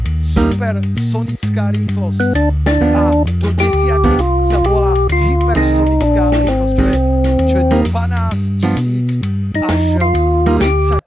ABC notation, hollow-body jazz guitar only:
X:1
M:4/4
L:1/8
Q:"Swing" 1/4=131
K:Cm
V:1 name="Hollow-body jazz guitar"
z [G,B,E] z6 | z4 [F,=B,D] z3 | z [F,=B,D] z6 | [E,A,C] z4 [E,A,C] z2 |
z [G,B,E] z3 [F,=B,D] z2 | z4 z [G,B,E] z2 |]